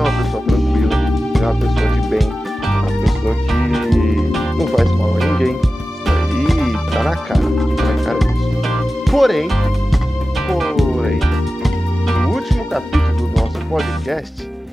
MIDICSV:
0, 0, Header, 1, 7, 480
1, 0, Start_track
1, 0, Tempo, 858369
1, 273, Time_signature, 4, 2, 24, 8
1, 7937, End_track
2, 0, Start_track
2, 0, Title_t, "String section"
2, 0, Program_c, 0, 48
2, 0, Note_on_c, 0, 67, 88
2, 0, Note_on_c, 0, 79, 103
2, 255, Note_off_c, 0, 79, 0
2, 256, Note_off_c, 0, 67, 0
2, 272, Note_on_c, 0, 79, 91
2, 273, Note_on_c, 0, 67, 85
2, 1450, Note_off_c, 0, 79, 0
2, 1451, Note_off_c, 0, 67, 0
2, 1468, Note_on_c, 0, 70, 86
2, 1469, Note_on_c, 0, 82, 91
2, 2176, Note_off_c, 0, 70, 0
2, 2177, Note_off_c, 0, 82, 0
2, 2196, Note_on_c, 0, 72, 79
2, 2196, Note_on_c, 0, 84, 92
2, 3136, Note_off_c, 0, 72, 0
2, 3136, Note_off_c, 0, 84, 0
2, 3150, Note_on_c, 0, 86, 95
2, 3151, Note_on_c, 0, 74, 88
2, 4093, Note_off_c, 0, 74, 0
2, 4093, Note_off_c, 0, 86, 0
2, 4110, Note_on_c, 0, 84, 93
2, 4111, Note_on_c, 0, 72, 82
2, 6010, Note_off_c, 0, 72, 0
2, 6010, Note_off_c, 0, 84, 0
2, 6032, Note_on_c, 0, 82, 88
2, 6033, Note_on_c, 0, 70, 81
2, 7930, Note_off_c, 0, 70, 0
2, 7930, Note_off_c, 0, 82, 0
2, 7937, End_track
3, 0, Start_track
3, 0, Title_t, "Tine electric piano"
3, 0, Program_c, 1, 4
3, 0, Control_c, 1, 64, 127
3, 0, Note_on_c, 1, 58, 81
3, 0, Note_on_c, 1, 62, 74
3, 0, Note_on_c, 1, 65, 70
3, 0, Note_on_c, 1, 67, 86
3, 243, Note_off_c, 1, 58, 0
3, 249, Note_off_c, 1, 62, 0
3, 255, Note_off_c, 1, 65, 0
3, 257, Note_on_c, 1, 58, 69
3, 261, Note_off_c, 1, 67, 0
3, 268, Note_on_c, 1, 62, 63
3, 279, Note_on_c, 1, 63, 65
3, 281, Control_c, 1, 64, 0
3, 290, Note_on_c, 1, 67, 76
3, 363, Control_c, 1, 64, 127
3, 2163, Note_off_c, 1, 58, 0
3, 2168, Note_off_c, 1, 62, 0
3, 2174, Note_off_c, 1, 63, 0
3, 2176, Note_on_c, 1, 58, 70
3, 2179, Note_off_c, 1, 67, 0
3, 2190, Note_on_c, 1, 62, 65
3, 2199, Note_on_c, 1, 65, 65
3, 2201, Control_c, 1, 64, 0
3, 2211, Note_on_c, 1, 67, 75
3, 2282, Control_c, 1, 64, 127
3, 4083, Note_off_c, 1, 58, 0
3, 4090, Note_off_c, 1, 62, 0
3, 4094, Note_off_c, 1, 65, 0
3, 4094, Note_on_c, 1, 58, 71
3, 4100, Note_off_c, 1, 67, 0
3, 4105, Note_on_c, 1, 62, 65
3, 4118, Note_on_c, 1, 63, 63
3, 4121, Control_c, 1, 64, 0
3, 4127, Note_on_c, 1, 66, 60
3, 4162, Note_off_c, 1, 66, 0
3, 4163, Note_on_c, 1, 67, 78
3, 4202, Control_c, 1, 64, 127
3, 6002, Note_off_c, 1, 58, 0
3, 6007, Note_off_c, 1, 62, 0
3, 6013, Note_off_c, 1, 63, 0
3, 6016, Note_on_c, 1, 58, 69
3, 6026, Note_on_c, 1, 62, 63
3, 6036, Note_off_c, 1, 67, 0
3, 6039, Note_on_c, 1, 65, 62
3, 6042, Control_c, 1, 64, 0
3, 6048, Note_on_c, 1, 67, 77
3, 6137, Control_c, 1, 64, 127
3, 7922, Note_off_c, 1, 58, 0
3, 7927, Note_off_c, 1, 62, 0
3, 7934, Note_off_c, 1, 65, 0
3, 7937, Note_off_c, 1, 67, 0
3, 7937, End_track
4, 0, Start_track
4, 0, Title_t, "Clean electric guitar"
4, 0, Program_c, 2, 27
4, 28, Note_on_c, 2, 51, 89
4, 32, Note_on_c, 2, 58, 89
4, 33, Note_on_c, 2, 62, 88
4, 36, Note_on_c, 2, 67, 92
4, 116, Note_off_c, 2, 51, 0
4, 119, Note_off_c, 2, 58, 0
4, 119, Note_off_c, 2, 62, 0
4, 121, Note_off_c, 2, 67, 0
4, 509, Note_on_c, 2, 51, 79
4, 512, Note_on_c, 2, 58, 82
4, 515, Note_on_c, 2, 62, 85
4, 517, Note_on_c, 2, 67, 94
4, 597, Note_off_c, 2, 51, 0
4, 599, Note_off_c, 2, 58, 0
4, 600, Note_off_c, 2, 62, 0
4, 601, Note_off_c, 2, 67, 0
4, 988, Note_on_c, 2, 51, 78
4, 992, Note_on_c, 2, 58, 86
4, 995, Note_on_c, 2, 62, 81
4, 997, Note_on_c, 2, 67, 91
4, 1076, Note_off_c, 2, 51, 0
4, 1079, Note_off_c, 2, 58, 0
4, 1080, Note_off_c, 2, 62, 0
4, 1081, Note_off_c, 2, 67, 0
4, 1468, Note_on_c, 2, 51, 82
4, 1472, Note_on_c, 2, 58, 82
4, 1475, Note_on_c, 2, 62, 84
4, 1478, Note_on_c, 2, 67, 88
4, 1557, Note_off_c, 2, 51, 0
4, 1559, Note_off_c, 2, 58, 0
4, 1560, Note_off_c, 2, 62, 0
4, 1562, Note_off_c, 2, 67, 0
4, 1949, Note_on_c, 2, 51, 81
4, 1953, Note_on_c, 2, 58, 76
4, 1955, Note_on_c, 2, 62, 78
4, 1958, Note_on_c, 2, 67, 81
4, 2037, Note_off_c, 2, 51, 0
4, 2039, Note_off_c, 2, 58, 0
4, 2040, Note_off_c, 2, 62, 0
4, 2042, Note_off_c, 2, 67, 0
4, 2087, Note_on_c, 2, 67, 63
4, 2091, Note_on_c, 2, 62, 57
4, 2093, Note_on_c, 2, 58, 51
4, 2096, Note_on_c, 2, 51, 55
4, 2139, Note_off_c, 2, 67, 0
4, 2141, Note_off_c, 2, 62, 0
4, 2142, Note_off_c, 2, 58, 0
4, 2144, Note_off_c, 2, 51, 0
4, 2428, Note_on_c, 2, 55, 82
4, 2432, Note_on_c, 2, 58, 74
4, 2435, Note_on_c, 2, 62, 83
4, 2437, Note_on_c, 2, 67, 86
4, 2517, Note_off_c, 2, 55, 0
4, 2519, Note_off_c, 2, 58, 0
4, 2520, Note_off_c, 2, 62, 0
4, 2521, Note_off_c, 2, 67, 0
4, 2910, Note_on_c, 2, 55, 82
4, 2913, Note_on_c, 2, 58, 86
4, 2915, Note_on_c, 2, 62, 83
4, 2918, Note_on_c, 2, 67, 87
4, 2998, Note_off_c, 2, 55, 0
4, 2999, Note_off_c, 2, 58, 0
4, 3000, Note_off_c, 2, 62, 0
4, 3002, Note_off_c, 2, 67, 0
4, 3390, Note_on_c, 2, 55, 85
4, 3394, Note_on_c, 2, 58, 81
4, 3396, Note_on_c, 2, 62, 89
4, 3399, Note_on_c, 2, 67, 96
4, 3478, Note_off_c, 2, 55, 0
4, 3480, Note_off_c, 2, 58, 0
4, 3481, Note_off_c, 2, 62, 0
4, 3482, Note_off_c, 2, 67, 0
4, 3869, Note_on_c, 2, 55, 76
4, 3873, Note_on_c, 2, 58, 82
4, 3875, Note_on_c, 2, 62, 81
4, 3878, Note_on_c, 2, 67, 85
4, 3957, Note_off_c, 2, 55, 0
4, 3959, Note_off_c, 2, 58, 0
4, 3961, Note_off_c, 2, 62, 0
4, 3962, Note_off_c, 2, 67, 0
4, 4351, Note_on_c, 2, 51, 82
4, 4353, Note_on_c, 2, 58, 76
4, 4357, Note_on_c, 2, 62, 90
4, 4359, Note_on_c, 2, 67, 88
4, 4439, Note_off_c, 2, 51, 0
4, 4440, Note_off_c, 2, 58, 0
4, 4442, Note_off_c, 2, 62, 0
4, 4442, Note_off_c, 2, 67, 0
4, 4829, Note_on_c, 2, 51, 91
4, 4833, Note_on_c, 2, 58, 85
4, 4836, Note_on_c, 2, 62, 92
4, 4838, Note_on_c, 2, 67, 100
4, 4918, Note_off_c, 2, 51, 0
4, 4920, Note_off_c, 2, 58, 0
4, 4921, Note_off_c, 2, 62, 0
4, 4922, Note_off_c, 2, 67, 0
4, 5310, Note_on_c, 2, 51, 68
4, 5315, Note_on_c, 2, 58, 76
4, 5317, Note_on_c, 2, 62, 73
4, 5319, Note_on_c, 2, 67, 76
4, 5398, Note_off_c, 2, 51, 0
4, 5400, Note_off_c, 2, 58, 0
4, 5402, Note_off_c, 2, 62, 0
4, 5403, Note_off_c, 2, 67, 0
4, 5792, Note_on_c, 2, 51, 72
4, 5795, Note_on_c, 2, 58, 80
4, 5797, Note_on_c, 2, 62, 89
4, 5800, Note_on_c, 2, 67, 91
4, 5879, Note_off_c, 2, 51, 0
4, 5881, Note_off_c, 2, 58, 0
4, 5881, Note_off_c, 2, 62, 0
4, 5883, Note_off_c, 2, 67, 0
4, 5929, Note_on_c, 2, 67, 68
4, 5932, Note_on_c, 2, 62, 58
4, 5934, Note_on_c, 2, 58, 62
4, 5937, Note_on_c, 2, 51, 57
4, 5980, Note_off_c, 2, 67, 0
4, 5982, Note_off_c, 2, 62, 0
4, 5983, Note_off_c, 2, 58, 0
4, 5985, Note_off_c, 2, 51, 0
4, 6270, Note_on_c, 2, 55, 78
4, 6273, Note_on_c, 2, 58, 81
4, 6276, Note_on_c, 2, 62, 89
4, 6277, Note_on_c, 2, 67, 100
4, 6358, Note_off_c, 2, 55, 0
4, 6360, Note_off_c, 2, 58, 0
4, 6361, Note_off_c, 2, 62, 0
4, 6362, Note_off_c, 2, 67, 0
4, 6751, Note_on_c, 2, 55, 75
4, 6754, Note_on_c, 2, 58, 82
4, 6757, Note_on_c, 2, 62, 81
4, 6760, Note_on_c, 2, 67, 94
4, 6838, Note_off_c, 2, 55, 0
4, 6840, Note_off_c, 2, 58, 0
4, 6841, Note_off_c, 2, 62, 0
4, 6843, Note_off_c, 2, 67, 0
4, 7230, Note_on_c, 2, 55, 74
4, 7234, Note_on_c, 2, 58, 83
4, 7237, Note_on_c, 2, 62, 84
4, 7239, Note_on_c, 2, 67, 83
4, 7318, Note_off_c, 2, 55, 0
4, 7320, Note_off_c, 2, 58, 0
4, 7322, Note_off_c, 2, 62, 0
4, 7323, Note_off_c, 2, 67, 0
4, 7712, Note_on_c, 2, 55, 79
4, 7715, Note_on_c, 2, 58, 81
4, 7719, Note_on_c, 2, 62, 89
4, 7720, Note_on_c, 2, 67, 89
4, 7799, Note_off_c, 2, 55, 0
4, 7800, Note_off_c, 2, 58, 0
4, 7802, Note_off_c, 2, 62, 0
4, 7803, Note_off_c, 2, 67, 0
4, 7937, End_track
5, 0, Start_track
5, 0, Title_t, "Upright bass"
5, 0, Program_c, 3, 32
5, 0, Note_on_c, 3, 34, 90
5, 149, Note_off_c, 3, 34, 0
5, 276, Note_on_c, 3, 36, 103
5, 493, Note_off_c, 3, 36, 0
5, 517, Note_on_c, 3, 36, 85
5, 640, Note_off_c, 3, 36, 0
5, 758, Note_on_c, 3, 34, 94
5, 1110, Note_off_c, 3, 34, 0
5, 1479, Note_on_c, 3, 31, 88
5, 1694, Note_off_c, 3, 31, 0
5, 1715, Note_on_c, 3, 36, 85
5, 1932, Note_off_c, 3, 36, 0
5, 1958, Note_on_c, 3, 38, 88
5, 2081, Note_off_c, 3, 38, 0
5, 2196, Note_on_c, 3, 39, 103
5, 2413, Note_off_c, 3, 39, 0
5, 2437, Note_on_c, 3, 39, 91
5, 2560, Note_off_c, 3, 39, 0
5, 2676, Note_on_c, 3, 41, 92
5, 3030, Note_off_c, 3, 41, 0
5, 3398, Note_on_c, 3, 39, 84
5, 3614, Note_off_c, 3, 39, 0
5, 3632, Note_on_c, 3, 39, 90
5, 3988, Note_off_c, 3, 39, 0
5, 4114, Note_on_c, 3, 36, 94
5, 4332, Note_off_c, 3, 36, 0
5, 4359, Note_on_c, 3, 36, 78
5, 4481, Note_off_c, 3, 36, 0
5, 4595, Note_on_c, 3, 34, 88
5, 4950, Note_off_c, 3, 34, 0
5, 5318, Note_on_c, 3, 31, 89
5, 5551, Note_on_c, 3, 36, 82
5, 5560, Note_off_c, 3, 31, 0
5, 5771, Note_off_c, 3, 36, 0
5, 5796, Note_on_c, 3, 38, 82
5, 5920, Note_off_c, 3, 38, 0
5, 6036, Note_on_c, 3, 39, 98
5, 6253, Note_off_c, 3, 39, 0
5, 6278, Note_on_c, 3, 39, 93
5, 6401, Note_off_c, 3, 39, 0
5, 6518, Note_on_c, 3, 41, 89
5, 6871, Note_off_c, 3, 41, 0
5, 7237, Note_on_c, 3, 39, 86
5, 7454, Note_off_c, 3, 39, 0
5, 7474, Note_on_c, 3, 39, 83
5, 7829, Note_off_c, 3, 39, 0
5, 7937, End_track
6, 0, Start_track
6, 0, Title_t, "Muted clean electric guitar strokes"
6, 1608, Note_on_c, 9, 29, 44
6, 1664, Note_off_c, 9, 29, 0
6, 3528, Note_on_c, 9, 29, 42
6, 3584, Note_off_c, 9, 29, 0
6, 3769, Note_on_c, 9, 29, 44
6, 3825, Note_off_c, 9, 29, 0
6, 5449, Note_on_c, 9, 29, 41
6, 5505, Note_off_c, 9, 29, 0
6, 7370, Note_on_c, 9, 29, 43
6, 7426, Note_off_c, 9, 29, 0
6, 7610, Note_on_c, 9, 29, 44
6, 7666, Note_off_c, 9, 29, 0
6, 7937, End_track
7, 0, Start_track
7, 0, Title_t, "Drums"
7, 33, Note_on_c, 9, 46, 75
7, 89, Note_off_c, 9, 46, 0
7, 175, Note_on_c, 9, 42, 45
7, 231, Note_off_c, 9, 42, 0
7, 274, Note_on_c, 9, 36, 115
7, 275, Note_on_c, 9, 49, 87
7, 330, Note_off_c, 9, 36, 0
7, 331, Note_off_c, 9, 49, 0
7, 419, Note_on_c, 9, 37, 58
7, 475, Note_off_c, 9, 37, 0
7, 512, Note_on_c, 9, 42, 81
7, 568, Note_off_c, 9, 42, 0
7, 654, Note_on_c, 9, 42, 56
7, 710, Note_off_c, 9, 42, 0
7, 755, Note_on_c, 9, 36, 99
7, 755, Note_on_c, 9, 42, 81
7, 759, Note_on_c, 9, 37, 99
7, 811, Note_off_c, 9, 36, 0
7, 811, Note_off_c, 9, 42, 0
7, 815, Note_off_c, 9, 37, 0
7, 994, Note_on_c, 9, 42, 76
7, 1050, Note_off_c, 9, 42, 0
7, 1135, Note_on_c, 9, 42, 46
7, 1191, Note_off_c, 9, 42, 0
7, 1234, Note_on_c, 9, 36, 110
7, 1235, Note_on_c, 9, 42, 88
7, 1290, Note_off_c, 9, 36, 0
7, 1291, Note_off_c, 9, 42, 0
7, 1476, Note_on_c, 9, 42, 61
7, 1532, Note_off_c, 9, 42, 0
7, 1612, Note_on_c, 9, 42, 51
7, 1668, Note_off_c, 9, 42, 0
7, 1713, Note_on_c, 9, 36, 110
7, 1715, Note_on_c, 9, 42, 88
7, 1722, Note_on_c, 9, 37, 93
7, 1769, Note_off_c, 9, 36, 0
7, 1771, Note_off_c, 9, 42, 0
7, 1778, Note_off_c, 9, 37, 0
7, 1952, Note_on_c, 9, 42, 72
7, 2008, Note_off_c, 9, 42, 0
7, 2092, Note_on_c, 9, 42, 42
7, 2096, Note_on_c, 9, 37, 62
7, 2148, Note_off_c, 9, 42, 0
7, 2152, Note_off_c, 9, 37, 0
7, 2193, Note_on_c, 9, 36, 117
7, 2193, Note_on_c, 9, 42, 78
7, 2248, Note_off_c, 9, 42, 0
7, 2249, Note_off_c, 9, 36, 0
7, 2336, Note_on_c, 9, 37, 61
7, 2392, Note_off_c, 9, 37, 0
7, 2429, Note_on_c, 9, 42, 86
7, 2485, Note_off_c, 9, 42, 0
7, 2572, Note_on_c, 9, 42, 59
7, 2628, Note_off_c, 9, 42, 0
7, 2672, Note_on_c, 9, 42, 79
7, 2674, Note_on_c, 9, 36, 100
7, 2676, Note_on_c, 9, 37, 104
7, 2728, Note_off_c, 9, 42, 0
7, 2730, Note_off_c, 9, 36, 0
7, 2732, Note_off_c, 9, 37, 0
7, 2914, Note_on_c, 9, 42, 77
7, 2970, Note_off_c, 9, 42, 0
7, 3050, Note_on_c, 9, 42, 49
7, 3106, Note_off_c, 9, 42, 0
7, 3150, Note_on_c, 9, 42, 88
7, 3151, Note_on_c, 9, 36, 110
7, 3206, Note_off_c, 9, 42, 0
7, 3207, Note_off_c, 9, 36, 0
7, 3392, Note_on_c, 9, 42, 65
7, 3448, Note_off_c, 9, 42, 0
7, 3530, Note_on_c, 9, 42, 49
7, 3585, Note_off_c, 9, 42, 0
7, 3630, Note_on_c, 9, 36, 113
7, 3632, Note_on_c, 9, 42, 90
7, 3639, Note_on_c, 9, 37, 101
7, 3685, Note_off_c, 9, 36, 0
7, 3688, Note_off_c, 9, 42, 0
7, 3694, Note_off_c, 9, 37, 0
7, 3868, Note_on_c, 9, 42, 73
7, 3924, Note_off_c, 9, 42, 0
7, 4010, Note_on_c, 9, 42, 38
7, 4066, Note_off_c, 9, 42, 0
7, 4110, Note_on_c, 9, 42, 75
7, 4111, Note_on_c, 9, 36, 109
7, 4166, Note_off_c, 9, 42, 0
7, 4167, Note_off_c, 9, 36, 0
7, 4251, Note_on_c, 9, 37, 62
7, 4307, Note_off_c, 9, 37, 0
7, 4348, Note_on_c, 9, 42, 80
7, 4404, Note_off_c, 9, 42, 0
7, 4489, Note_on_c, 9, 42, 55
7, 4545, Note_off_c, 9, 42, 0
7, 4590, Note_on_c, 9, 42, 79
7, 4592, Note_on_c, 9, 36, 102
7, 4594, Note_on_c, 9, 37, 105
7, 4646, Note_off_c, 9, 42, 0
7, 4648, Note_off_c, 9, 36, 0
7, 4650, Note_off_c, 9, 37, 0
7, 4830, Note_on_c, 9, 42, 77
7, 4886, Note_off_c, 9, 42, 0
7, 4969, Note_on_c, 9, 42, 51
7, 5025, Note_off_c, 9, 42, 0
7, 5070, Note_on_c, 9, 42, 96
7, 5071, Note_on_c, 9, 36, 114
7, 5126, Note_off_c, 9, 42, 0
7, 5127, Note_off_c, 9, 36, 0
7, 5310, Note_on_c, 9, 42, 70
7, 5366, Note_off_c, 9, 42, 0
7, 5448, Note_on_c, 9, 42, 53
7, 5504, Note_off_c, 9, 42, 0
7, 5550, Note_on_c, 9, 36, 110
7, 5551, Note_on_c, 9, 42, 87
7, 5558, Note_on_c, 9, 37, 103
7, 5606, Note_off_c, 9, 36, 0
7, 5607, Note_off_c, 9, 42, 0
7, 5614, Note_off_c, 9, 37, 0
7, 5787, Note_on_c, 9, 42, 73
7, 5842, Note_off_c, 9, 42, 0
7, 5932, Note_on_c, 9, 42, 43
7, 5988, Note_off_c, 9, 42, 0
7, 6033, Note_on_c, 9, 36, 111
7, 6033, Note_on_c, 9, 42, 76
7, 6089, Note_off_c, 9, 36, 0
7, 6089, Note_off_c, 9, 42, 0
7, 6270, Note_on_c, 9, 42, 85
7, 6326, Note_off_c, 9, 42, 0
7, 6412, Note_on_c, 9, 42, 59
7, 6468, Note_off_c, 9, 42, 0
7, 6513, Note_on_c, 9, 42, 78
7, 6515, Note_on_c, 9, 36, 99
7, 6517, Note_on_c, 9, 37, 104
7, 6569, Note_off_c, 9, 42, 0
7, 6571, Note_off_c, 9, 36, 0
7, 6573, Note_off_c, 9, 37, 0
7, 6755, Note_on_c, 9, 42, 78
7, 6811, Note_off_c, 9, 42, 0
7, 6895, Note_on_c, 9, 42, 49
7, 6951, Note_off_c, 9, 42, 0
7, 6995, Note_on_c, 9, 36, 106
7, 6997, Note_on_c, 9, 42, 89
7, 7050, Note_off_c, 9, 36, 0
7, 7053, Note_off_c, 9, 42, 0
7, 7235, Note_on_c, 9, 42, 70
7, 7291, Note_off_c, 9, 42, 0
7, 7372, Note_on_c, 9, 42, 53
7, 7428, Note_off_c, 9, 42, 0
7, 7473, Note_on_c, 9, 36, 110
7, 7477, Note_on_c, 9, 42, 88
7, 7483, Note_on_c, 9, 37, 101
7, 7529, Note_off_c, 9, 36, 0
7, 7533, Note_off_c, 9, 42, 0
7, 7539, Note_off_c, 9, 37, 0
7, 7711, Note_on_c, 9, 46, 68
7, 7767, Note_off_c, 9, 46, 0
7, 7856, Note_on_c, 9, 42, 42
7, 7912, Note_off_c, 9, 42, 0
7, 7937, End_track
0, 0, End_of_file